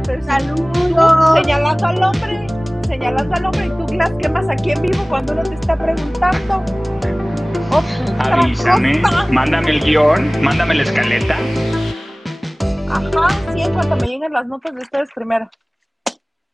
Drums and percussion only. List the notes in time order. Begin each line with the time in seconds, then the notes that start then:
0.04 kick, closed hi-hat
0.39 snare, closed hi-hat
0.57 closed hi-hat
0.74 kick, snare, closed hi-hat
1.09 closed hi-hat
1.27 closed hi-hat
1.44 kick, closed hi-hat
1.79 closed hi-hat
1.96 closed hi-hat
2.14 kick, snare, closed hi-hat
2.31 mid tom
2.49 closed hi-hat
2.66 closed hi-hat
2.84 kick, closed hi-hat
3.19 closed hi-hat, mid tom
3.36 closed hi-hat
3.53 kick, snare, closed hi-hat
3.88 closed hi-hat
4.06 closed hi-hat
4.23 kick, closed hi-hat
4.58 closed hi-hat
4.75 closed hi-hat
4.93 kick, snare, closed hi-hat
5.10 mid tom
5.28 closed hi-hat
5.45 closed hi-hat
5.63 kick, closed hi-hat
5.98 snare, closed hi-hat
6.15 closed hi-hat
6.32 kick, snare, closed hi-hat
6.67 closed hi-hat
6.85 closed hi-hat
7.02 kick, closed hi-hat
7.37 closed hi-hat
7.55 closed hi-hat
7.72 kick, snare, closed hi-hat
7.89 mid tom
8.07 closed hi-hat
8.24 closed hi-hat
8.42 kick, closed hi-hat
8.77 closed hi-hat, mid tom
8.94 closed hi-hat
9.11 kick, snare, closed hi-hat
9.46 closed hi-hat
9.64 closed hi-hat
9.81 kick, closed hi-hat
10.16 closed hi-hat
10.34 closed hi-hat
10.51 kick, snare, closed hi-hat
10.69 mid tom
10.86 closed hi-hat
11.03 closed hi-hat
11.21 kick, closed hi-hat
11.56 snare, closed hi-hat
11.73 closed hi-hat
12.25 snare
12.43 snare
12.60 kick, closed hi-hat, crash
12.95 closed hi-hat
13.13 closed hi-hat
13.30 kick, snare, clap, closed hi-hat
13.48 mid tom
13.65 closed hi-hat
13.83 closed hi-hat
14.00 kick, closed hi-hat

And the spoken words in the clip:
Pero Saludos. tú señalando al hombre, señalando al hombre y tú las quemas aquí en vivo cuando uno te está preguntando. Avísame, cosa. mándame el guion, mándame la escaleta. Ajá, sí, en cuanto me lleguen las notas de ustedes primero.